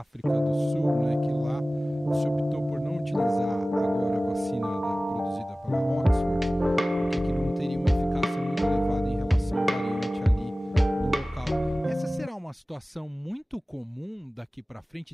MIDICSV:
0, 0, Header, 1, 4, 480
1, 0, Start_track
1, 0, Tempo, 722892
1, 188, Time_signature, 4, 2, 24, 8
1, 8153, End_track
2, 0, Start_track
2, 0, Title_t, "Tine electric piano"
2, 0, Program_c, 0, 4
2, 160, Note_on_c, 0, 50, 99
2, 171, Note_on_c, 0, 62, 83
2, 180, Note_on_c, 0, 65, 83
2, 189, Note_on_c, 0, 72, 99
2, 199, Note_on_c, 0, 76, 99
2, 320, Control_c, 0, 64, 127
2, 511, Note_off_c, 0, 50, 0
2, 517, Note_off_c, 0, 62, 0
2, 522, Note_off_c, 0, 65, 0
2, 526, Note_off_c, 0, 72, 0
2, 531, Note_off_c, 0, 76, 0
2, 545, Note_on_c, 0, 50, 83
2, 558, Note_on_c, 0, 62, 72
2, 566, Note_on_c, 0, 65, 74
2, 575, Note_on_c, 0, 72, 82
2, 584, Note_on_c, 0, 77, 103
2, 1306, Note_off_c, 0, 50, 0
2, 1313, Note_off_c, 0, 62, 0
2, 1317, Note_off_c, 0, 65, 0
2, 1321, Note_off_c, 0, 72, 0
2, 1326, Note_off_c, 0, 77, 0
2, 1365, Note_on_c, 0, 50, 76
2, 1375, Note_on_c, 0, 62, 70
2, 1384, Note_on_c, 0, 65, 60
2, 1395, Note_on_c, 0, 72, 67
2, 1403, Note_on_c, 0, 76, 79
2, 2036, Note_off_c, 0, 50, 0
2, 2041, Note_off_c, 0, 62, 0
2, 2046, Note_off_c, 0, 65, 0
2, 2051, Note_off_c, 0, 72, 0
2, 2055, Note_off_c, 0, 76, 0
2, 2083, Note_on_c, 0, 55, 88
2, 2093, Note_on_c, 0, 62, 90
2, 2102, Note_on_c, 0, 69, 85
2, 2113, Note_on_c, 0, 70, 96
2, 2117, Control_c, 0, 64, 0
2, 2123, Note_on_c, 0, 77, 117
2, 2215, Control_c, 0, 64, 127
2, 2433, Note_off_c, 0, 55, 0
2, 2438, Note_off_c, 0, 62, 0
2, 2443, Note_off_c, 0, 69, 0
2, 2448, Note_off_c, 0, 70, 0
2, 2453, Note_off_c, 0, 77, 0
2, 2468, Note_on_c, 0, 55, 76
2, 2476, Note_on_c, 0, 62, 84
2, 2488, Note_on_c, 0, 69, 79
2, 2496, Note_on_c, 0, 70, 80
2, 2506, Note_on_c, 0, 76, 70
2, 2533, Note_off_c, 0, 76, 0
2, 2550, Note_on_c, 0, 77, 94
2, 3072, Note_on_c, 0, 86, 58
2, 3077, Note_on_c, 0, 81, 45
2, 3099, Note_off_c, 0, 77, 0
2, 3203, Note_off_c, 0, 86, 0
2, 3205, Note_off_c, 0, 81, 0
2, 3208, Note_on_c, 0, 82, 72
2, 3213, Note_on_c, 0, 77, 55
2, 3228, Note_off_c, 0, 55, 0
2, 3232, Note_off_c, 0, 62, 0
2, 3238, Note_off_c, 0, 69, 0
2, 3242, Note_off_c, 0, 70, 0
2, 3436, Note_off_c, 0, 82, 0
2, 3438, Note_off_c, 0, 77, 0
2, 3447, Note_on_c, 0, 79, 57
2, 3448, Note_on_c, 0, 74, 42
2, 3557, Control_c, 0, 64, 0
2, 3667, Control_c, 0, 64, 127
2, 3675, Note_off_c, 0, 79, 0
2, 3676, Note_off_c, 0, 74, 0
2, 3768, Note_on_c, 0, 48, 78
2, 3780, Note_on_c, 0, 60, 66
2, 3790, Note_on_c, 0, 62, 67
2, 3799, Note_on_c, 0, 70, 69
2, 3808, Note_on_c, 0, 76, 89
2, 3998, Note_off_c, 0, 48, 0
2, 4004, Note_off_c, 0, 60, 0
2, 4009, Note_off_c, 0, 62, 0
2, 4013, Note_off_c, 0, 70, 0
2, 4013, Note_on_c, 0, 53, 96
2, 4018, Note_off_c, 0, 76, 0
2, 4020, Note_on_c, 0, 62, 97
2, 4029, Note_on_c, 0, 67, 93
2, 4036, Control_c, 0, 64, 0
2, 4040, Note_on_c, 0, 69, 88
2, 4051, Note_on_c, 0, 77, 114
2, 4163, Control_c, 0, 64, 127
2, 4358, Note_off_c, 0, 53, 0
2, 4362, Note_off_c, 0, 62, 0
2, 4366, Note_off_c, 0, 67, 0
2, 4372, Note_off_c, 0, 69, 0
2, 4377, Note_off_c, 0, 77, 0
2, 4385, Note_on_c, 0, 53, 81
2, 4393, Note_on_c, 0, 62, 80
2, 4405, Note_on_c, 0, 67, 70
2, 4414, Note_on_c, 0, 69, 83
2, 4422, Note_on_c, 0, 72, 89
2, 5146, Note_off_c, 0, 53, 0
2, 5150, Note_off_c, 0, 62, 0
2, 5156, Note_off_c, 0, 67, 0
2, 5161, Note_off_c, 0, 69, 0
2, 5165, Note_off_c, 0, 72, 0
2, 5210, Note_on_c, 0, 53, 73
2, 5219, Note_on_c, 0, 62, 64
2, 5229, Note_on_c, 0, 67, 65
2, 5237, Note_on_c, 0, 69, 66
2, 5247, Note_on_c, 0, 77, 76
2, 5693, Note_on_c, 0, 55, 88
2, 5696, Note_off_c, 0, 62, 0
2, 5699, Note_off_c, 0, 53, 0
2, 5704, Note_on_c, 0, 62, 74
2, 5706, Note_off_c, 0, 69, 0
2, 5709, Note_off_c, 0, 67, 0
2, 5714, Note_on_c, 0, 69, 80
2, 5716, Control_c, 0, 64, 0
2, 5717, Note_off_c, 0, 77, 0
2, 5722, Note_on_c, 0, 70, 77
2, 5731, Note_on_c, 0, 77, 91
2, 5835, Control_c, 0, 64, 127
2, 6250, Note_off_c, 0, 55, 0
2, 6256, Note_off_c, 0, 62, 0
2, 6261, Note_off_c, 0, 69, 0
2, 6265, Note_off_c, 0, 70, 0
2, 6269, Note_off_c, 0, 77, 0
2, 6319, Note_on_c, 0, 55, 77
2, 6330, Note_on_c, 0, 62, 72
2, 6340, Note_on_c, 0, 69, 70
2, 6347, Note_on_c, 0, 70, 80
2, 6357, Note_on_c, 0, 79, 86
2, 7073, Note_off_c, 0, 55, 0
2, 7079, Note_off_c, 0, 62, 0
2, 7083, Note_off_c, 0, 69, 0
2, 7087, Note_off_c, 0, 70, 0
2, 7092, Note_off_c, 0, 79, 0
2, 7133, Note_on_c, 0, 55, 75
2, 7144, Note_on_c, 0, 62, 66
2, 7152, Note_on_c, 0, 69, 82
2, 7164, Note_on_c, 0, 70, 73
2, 7173, Note_on_c, 0, 79, 85
2, 7380, Note_off_c, 0, 55, 0
2, 7386, Note_off_c, 0, 62, 0
2, 7390, Note_off_c, 0, 69, 0
2, 7396, Note_off_c, 0, 70, 0
2, 7396, Control_c, 0, 64, 0
2, 7400, Note_off_c, 0, 79, 0
2, 7524, Control_c, 0, 64, 127
2, 7609, Note_on_c, 0, 51, 79
2, 7622, Note_on_c, 0, 63, 68
2, 7629, Note_on_c, 0, 66, 74
2, 7640, Note_on_c, 0, 73, 69
2, 7650, Note_on_c, 0, 77, 83
2, 7838, Note_off_c, 0, 51, 0
2, 7845, Note_off_c, 0, 63, 0
2, 7849, Note_off_c, 0, 66, 0
2, 7854, Note_off_c, 0, 73, 0
2, 7859, Note_off_c, 0, 77, 0
2, 7863, Note_on_c, 0, 72, 84
2, 7864, Note_on_c, 0, 50, 49
2, 7869, Note_on_c, 0, 53, 48
2, 7874, Note_on_c, 0, 60, 64
2, 7877, Control_c, 0, 64, 0
2, 8007, Control_c, 0, 64, 127
2, 8153, Note_off_c, 0, 50, 0
2, 8153, Note_off_c, 0, 53, 0
2, 8153, Note_off_c, 0, 60, 0
2, 8153, Note_off_c, 0, 72, 0
2, 8153, End_track
3, 0, Start_track
3, 0, Title_t, "Sub bass"
3, 0, Program_c, 1, 38
3, 4031, Note_on_c, 1, 29, 94
3, 4460, Note_off_c, 1, 29, 0
3, 4660, Note_on_c, 1, 31, 49
3, 4697, Note_off_c, 1, 31, 0
3, 4757, Note_on_c, 1, 31, 102
3, 4968, Note_off_c, 1, 31, 0
3, 5140, Note_on_c, 1, 29, 47
3, 5177, Note_off_c, 1, 29, 0
3, 5230, Note_on_c, 1, 29, 77
3, 5444, Note_off_c, 1, 29, 0
3, 5717, Note_on_c, 1, 31, 89
3, 6143, Note_off_c, 1, 31, 0
3, 6189, Note_on_c, 1, 33, 82
3, 6314, Note_off_c, 1, 33, 0
3, 6816, Note_on_c, 1, 31, 82
3, 6902, Note_off_c, 1, 31, 0
3, 7298, Note_on_c, 1, 29, 79
3, 7383, Note_off_c, 1, 29, 0
3, 7397, Note_on_c, 1, 27, 90
3, 7823, Note_off_c, 1, 27, 0
3, 8153, End_track
4, 0, Start_track
4, 0, Title_t, "Drums"
4, 4028, Note_on_c, 9, 36, 107
4, 4094, Note_off_c, 9, 36, 0
4, 4263, Note_on_c, 9, 42, 56
4, 4329, Note_off_c, 9, 42, 0
4, 4504, Note_on_c, 9, 37, 103
4, 4571, Note_off_c, 9, 37, 0
4, 4732, Note_on_c, 9, 42, 53
4, 4799, Note_off_c, 9, 42, 0
4, 5226, Note_on_c, 9, 36, 75
4, 5231, Note_on_c, 9, 42, 62
4, 5292, Note_off_c, 9, 36, 0
4, 5297, Note_off_c, 9, 42, 0
4, 5467, Note_on_c, 9, 37, 90
4, 5533, Note_off_c, 9, 37, 0
4, 5693, Note_on_c, 9, 42, 58
4, 5760, Note_off_c, 9, 42, 0
4, 6181, Note_on_c, 9, 42, 59
4, 6185, Note_on_c, 9, 36, 72
4, 6247, Note_off_c, 9, 42, 0
4, 6251, Note_off_c, 9, 36, 0
4, 6430, Note_on_c, 9, 37, 97
4, 6497, Note_off_c, 9, 37, 0
4, 6658, Note_on_c, 9, 42, 61
4, 6724, Note_off_c, 9, 42, 0
4, 6814, Note_on_c, 9, 36, 90
4, 6880, Note_off_c, 9, 36, 0
4, 7148, Note_on_c, 9, 36, 79
4, 7154, Note_on_c, 9, 42, 67
4, 7214, Note_off_c, 9, 36, 0
4, 7220, Note_off_c, 9, 42, 0
4, 7393, Note_on_c, 9, 37, 96
4, 7459, Note_off_c, 9, 37, 0
4, 7615, Note_on_c, 9, 42, 64
4, 7681, Note_off_c, 9, 42, 0
4, 8153, End_track
0, 0, End_of_file